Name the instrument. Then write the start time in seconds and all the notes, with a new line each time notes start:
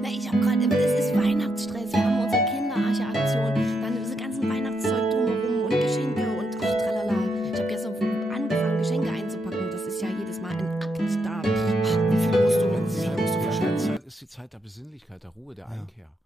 nylon-string guitar
Already playing: G#3 B3
0.32 G#3 B3
0.71 D3 B4 D5
1.13 G#3 E4
1.94 G#3 E4 E5 G#5
2.33 D5 F#5
2.75 G#3 E4
3.14 C#3 C#5 E5
3.55 A3 E4
4.42 A3 E4
4.84 E4 A4
5.27 A3 E4
5.70 D3 F#4 B4
6.16 A3 F#4
6.62 B4 E5
7.09 A3 F#4
7.53 B4 D5
8.01 A3 F#4
8.50 E3 A4 D5
9.02 A3 E4
9.52 A4 C#5
10.02 A3 E4
10.50 E3
10.99 G#3 E4
11.44 A2 A4 C#5
11.67 A3
11.89 E3
12.11 A3
12.33 E3 G#4 B4
12.55 F#3
12.76 A3
12.97 E4
13.17 A3 E4 A4
13.41 E3
13.61 D4 E4 F#4
13.83 A3